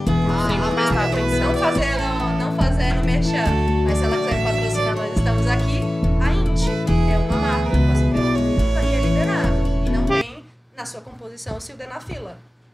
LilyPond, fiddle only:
\new Staff \with { instrumentName = "Fiddle" } { \time 4/4 \key a \mixolydian \tempo 4 = 141 gis'4 gis'4 e''8 b'4 d''8 | cis''8 a'4 r2 a'8~ | a'4 d''4 e''4 d''8 cis''8~ | cis''2~ cis''8 r8. r32 bes'32 b'8 |
gis'4 \tuplet 3/2 { gis'4~ gis'16 bes'16 } b'4 d''8 cis''8~ | cis''2.~ cis''8 r8 | }